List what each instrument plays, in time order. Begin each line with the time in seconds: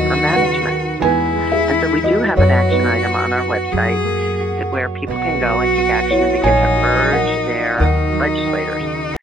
Already playing: upright bass D#2, steel-string acoustic guitar D#3 B3 B4, felt piano F#4 D#5, cello F#4
0.00 steel-string acoustic guitar F#3
0.33 steel-string acoustic guitar C#3, felt piano B4 F#5
0.67 steel-string acoustic guitar D#3
1.00 upright bass E2, steel-string acoustic guitar E3 G#3 B3 G#4, cello E4, felt piano G#5
1.04 felt piano B4
1.35 steel-string acoustic guitar G#3
1.52 felt piano G#4 E5
2.02 steel-string acoustic guitar E3, felt piano F#4 D#5
2.36 upright bass F#2, steel-string acoustic guitar F#3 B3 F#4 B4, felt piano F#4 C#5, cello F#4
2.71 steel-string acoustic guitar B3, felt piano D#4 B4
3.04 steel-string acoustic guitar F#4
3.38 steel-string acoustic guitar F#4
3.72 upright bass F#2, steel-string acoustic guitar F#3 F#4, cello G#4
4.05 steel-string acoustic guitar A#3
4.40 steel-string acoustic guitar F#4
4.73 steel-string acoustic guitar C#5
5.07 upright bass B1, steel-string acoustic guitar B2 F#3 B3 F#4 C#5, cello F#4
5.42 steel-string acoustic guitar F#3
5.77 steel-string acoustic guitar B3
6.11 felt piano E4 C#5, steel-string acoustic guitar F#4
6.42 upright bass A#1, steel-string acoustic guitar A#2 F#3 D#4, cello D#4, felt piano C#5 G#5
6.46 steel-string acoustic guitar F#4 A#4
6.76 steel-string acoustic guitar F#3
7.12 steel-string acoustic guitar D#4, felt piano A#4 F#5
7.46 steel-string acoustic guitar F#4
7.78 upright bass D#2, steel-string acoustic guitar D#3 F#3 D#4 F#4 A#4, cello D#4, felt piano A#4 F#5
8.12 steel-string acoustic guitar F#3
8.46 steel-string acoustic guitar D#3
8.81 steel-string acoustic guitar C#3
9.13 cello F#4